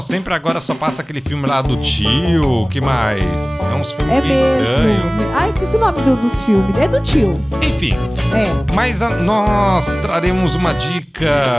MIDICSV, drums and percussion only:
0, 0, Header, 1, 2, 480
1, 0, Start_track
1, 0, Key_signature, 2, "major"
1, 0, Tempo, 781250
1, 1019, Time_signature, 4, 2, 24, 8
1, 6754, End_track
2, 0, Start_track
2, 0, Title_t, "Drums"
2, 59, Note_on_c, 9, 38, 53
2, 121, Note_off_c, 9, 38, 0
2, 298, Note_on_c, 9, 38, 69
2, 360, Note_off_c, 9, 38, 0
2, 423, Note_on_c, 9, 38, 67
2, 485, Note_off_c, 9, 38, 0
2, 538, Note_on_c, 9, 38, 80
2, 599, Note_off_c, 9, 38, 0
2, 775, Note_on_c, 9, 43, 95
2, 836, Note_off_c, 9, 43, 0
2, 901, Note_on_c, 9, 38, 84
2, 962, Note_off_c, 9, 38, 0
2, 1016, Note_on_c, 9, 36, 96
2, 1017, Note_on_c, 9, 49, 76
2, 1077, Note_off_c, 9, 36, 0
2, 1078, Note_off_c, 9, 49, 0
2, 1140, Note_on_c, 9, 42, 50
2, 1202, Note_off_c, 9, 42, 0
2, 1261, Note_on_c, 9, 42, 65
2, 1323, Note_off_c, 9, 42, 0
2, 1383, Note_on_c, 9, 42, 51
2, 1445, Note_off_c, 9, 42, 0
2, 1491, Note_on_c, 9, 36, 111
2, 1496, Note_on_c, 9, 42, 89
2, 1498, Note_on_c, 9, 37, 113
2, 1553, Note_off_c, 9, 36, 0
2, 1557, Note_off_c, 9, 42, 0
2, 1559, Note_off_c, 9, 37, 0
2, 1621, Note_on_c, 9, 42, 51
2, 1683, Note_off_c, 9, 42, 0
2, 1738, Note_on_c, 9, 42, 63
2, 1799, Note_off_c, 9, 42, 0
2, 1866, Note_on_c, 9, 42, 44
2, 1927, Note_off_c, 9, 42, 0
2, 1973, Note_on_c, 9, 36, 89
2, 1977, Note_on_c, 9, 42, 66
2, 1979, Note_on_c, 9, 37, 60
2, 2034, Note_off_c, 9, 36, 0
2, 2038, Note_off_c, 9, 42, 0
2, 2040, Note_off_c, 9, 37, 0
2, 2106, Note_on_c, 9, 42, 52
2, 2167, Note_off_c, 9, 42, 0
2, 2220, Note_on_c, 9, 42, 63
2, 2281, Note_off_c, 9, 42, 0
2, 2343, Note_on_c, 9, 42, 55
2, 2404, Note_off_c, 9, 42, 0
2, 2454, Note_on_c, 9, 42, 82
2, 2457, Note_on_c, 9, 37, 114
2, 2459, Note_on_c, 9, 36, 101
2, 2515, Note_off_c, 9, 42, 0
2, 2519, Note_off_c, 9, 37, 0
2, 2520, Note_off_c, 9, 36, 0
2, 2584, Note_on_c, 9, 42, 43
2, 2646, Note_off_c, 9, 42, 0
2, 2696, Note_on_c, 9, 42, 66
2, 2758, Note_off_c, 9, 42, 0
2, 2822, Note_on_c, 9, 42, 42
2, 2883, Note_off_c, 9, 42, 0
2, 2934, Note_on_c, 9, 42, 78
2, 2937, Note_on_c, 9, 36, 93
2, 2995, Note_off_c, 9, 42, 0
2, 2998, Note_off_c, 9, 36, 0
2, 3060, Note_on_c, 9, 42, 48
2, 3122, Note_off_c, 9, 42, 0
2, 3180, Note_on_c, 9, 42, 61
2, 3242, Note_off_c, 9, 42, 0
2, 3302, Note_on_c, 9, 42, 55
2, 3363, Note_off_c, 9, 42, 0
2, 3414, Note_on_c, 9, 36, 107
2, 3418, Note_on_c, 9, 42, 87
2, 3420, Note_on_c, 9, 37, 109
2, 3475, Note_off_c, 9, 36, 0
2, 3479, Note_off_c, 9, 42, 0
2, 3481, Note_off_c, 9, 37, 0
2, 3541, Note_on_c, 9, 42, 48
2, 3602, Note_off_c, 9, 42, 0
2, 3659, Note_on_c, 9, 42, 67
2, 3721, Note_off_c, 9, 42, 0
2, 3784, Note_on_c, 9, 42, 45
2, 3846, Note_off_c, 9, 42, 0
2, 3895, Note_on_c, 9, 36, 94
2, 3898, Note_on_c, 9, 42, 73
2, 3957, Note_off_c, 9, 36, 0
2, 3960, Note_off_c, 9, 42, 0
2, 4026, Note_on_c, 9, 42, 48
2, 4087, Note_off_c, 9, 42, 0
2, 4141, Note_on_c, 9, 42, 65
2, 4203, Note_off_c, 9, 42, 0
2, 4263, Note_on_c, 9, 42, 52
2, 4325, Note_off_c, 9, 42, 0
2, 4376, Note_on_c, 9, 42, 87
2, 4380, Note_on_c, 9, 37, 114
2, 4382, Note_on_c, 9, 36, 103
2, 4438, Note_off_c, 9, 42, 0
2, 4441, Note_off_c, 9, 37, 0
2, 4443, Note_off_c, 9, 36, 0
2, 4506, Note_on_c, 9, 42, 43
2, 4568, Note_off_c, 9, 42, 0
2, 4619, Note_on_c, 9, 42, 69
2, 4680, Note_off_c, 9, 42, 0
2, 4746, Note_on_c, 9, 42, 47
2, 4808, Note_off_c, 9, 42, 0
2, 4860, Note_on_c, 9, 36, 101
2, 4860, Note_on_c, 9, 42, 88
2, 4921, Note_off_c, 9, 42, 0
2, 4922, Note_off_c, 9, 36, 0
2, 4984, Note_on_c, 9, 42, 46
2, 5045, Note_off_c, 9, 42, 0
2, 5101, Note_on_c, 9, 42, 64
2, 5163, Note_off_c, 9, 42, 0
2, 5225, Note_on_c, 9, 42, 55
2, 5287, Note_off_c, 9, 42, 0
2, 5335, Note_on_c, 9, 36, 106
2, 5337, Note_on_c, 9, 42, 97
2, 5339, Note_on_c, 9, 37, 107
2, 5397, Note_off_c, 9, 36, 0
2, 5398, Note_off_c, 9, 42, 0
2, 5400, Note_off_c, 9, 37, 0
2, 5465, Note_on_c, 9, 42, 51
2, 5526, Note_off_c, 9, 42, 0
2, 5579, Note_on_c, 9, 42, 62
2, 5641, Note_off_c, 9, 42, 0
2, 5708, Note_on_c, 9, 42, 51
2, 5770, Note_off_c, 9, 42, 0
2, 5818, Note_on_c, 9, 36, 93
2, 5822, Note_on_c, 9, 42, 69
2, 5824, Note_on_c, 9, 37, 57
2, 5879, Note_off_c, 9, 36, 0
2, 5883, Note_off_c, 9, 42, 0
2, 5885, Note_off_c, 9, 37, 0
2, 5948, Note_on_c, 9, 42, 47
2, 6010, Note_off_c, 9, 42, 0
2, 6063, Note_on_c, 9, 42, 66
2, 6124, Note_off_c, 9, 42, 0
2, 6186, Note_on_c, 9, 42, 52
2, 6248, Note_off_c, 9, 42, 0
2, 6302, Note_on_c, 9, 42, 79
2, 6305, Note_on_c, 9, 36, 97
2, 6306, Note_on_c, 9, 37, 114
2, 6364, Note_off_c, 9, 42, 0
2, 6366, Note_off_c, 9, 36, 0
2, 6367, Note_off_c, 9, 37, 0
2, 6429, Note_on_c, 9, 42, 45
2, 6490, Note_off_c, 9, 42, 0
2, 6538, Note_on_c, 9, 42, 66
2, 6600, Note_off_c, 9, 42, 0
2, 6665, Note_on_c, 9, 42, 47
2, 6727, Note_off_c, 9, 42, 0
2, 6754, End_track
0, 0, End_of_file